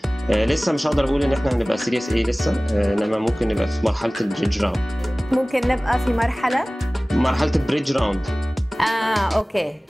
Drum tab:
HH |--x---x---x---x-|--x---x---x---x-|--x---x---x---x-|--x---x---x---x-|
SH |xxxxxxxxxxxxxxxx|xxxxxxxxxxxxxxxx|xxxxxxxxxxxxxxxx|xxxxxxxxxxxxxxxx|
CP |------------x---|------------x---|------------x---|----------------|
SD |--r-r-r--r-----r|----r------r---r|--r-r-r--r-----r|--r-r------ro-oo|
BD |o--o--o---o-----|------o---o---o-|o--o--o---o-----|---o--o---o-----|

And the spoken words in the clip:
آه، لسه مش هقدر أقول إن إحنا هنبقى series A لسه آه، إنما ممكن نبقى في مرحلة ال bridge round ممكن نبقى في مرحلة؟ مرحلة ال bridge round آه okay.